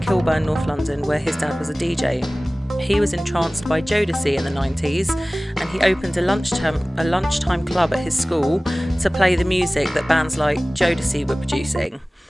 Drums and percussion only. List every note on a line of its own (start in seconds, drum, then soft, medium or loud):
0.07 mid tom medium
0.07 shaker medium
0.20 mid tom medium
0.31 floor tom medium
0.44 floor tom medium
0.55 floor tom medium
0.68 floor tom medium
0.79 kick medium
0.79 closed hi-hat medium
1.03 closed hi-hat medium
1.27 snare loud
1.27 closed hi-hat medium
1.51 closed hi-hat soft
1.75 closed hi-hat medium
1.99 closed hi-hat soft
2.22 snare loud
2.22 closed hi-hat medium
2.46 kick medium
2.46 closed hi-hat medium
2.70 closed hi-hat medium
2.94 kick medium
2.94 closed hi-hat medium
3.18 closed hi-hat medium
3.42 snare loud
3.42 closed hi-hat medium
3.66 closed hi-hat medium
3.90 closed hi-hat medium
4.14 closed hi-hat medium
4.37 snare loud
4.37 closed hi-hat medium
4.61 kick medium
4.61 snare soft
4.61 closed hi-hat medium
4.85 closed hi-hat medium
5.09 kick medium
5.09 closed hi-hat medium
5.33 closed hi-hat medium
5.56 snare loud
5.56 closed hi-hat medium
5.80 snare soft
5.80 closed hi-hat soft
6.04 closed hi-hat medium
6.28 snare soft
6.28 closed hi-hat soft
6.52 snare loud
6.52 closed hi-hat medium
6.76 kick medium
6.76 closed hi-hat medium
7.00 closed hi-hat medium
7.23 kick medium
7.23 closed hi-hat medium
7.47 kick medium
7.47 closed hi-hat medium
7.71 snare loud
7.71 closed hi-hat medium
7.95 closed hi-hat medium
8.19 closed hi-hat medium
8.43 closed hi-hat medium
8.66 snare loud
8.66 closed hi-hat medium
8.90 kick medium
8.90 snare soft
8.90 closed hi-hat medium
9.14 closed hi-hat soft
9.38 kick medium
9.38 closed hi-hat medium
9.62 closed hi-hat medium
9.85 snare loud
9.85 closed hi-hat medium
10.09 closed hi-hat soft
10.33 closed hi-hat medium
10.57 closed hi-hat medium
10.80 snare loud
10.80 closed hi-hat medium
11.04 kick medium
11.04 closed hi-hat medium
11.28 closed hi-hat medium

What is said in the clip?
Kilburn, North London, where his dad was a DJ. He was entranced by Jodeci in the 90s and he opened a lunchtime a lunchtime club at his school to play the music that bands like Jodeci were producing.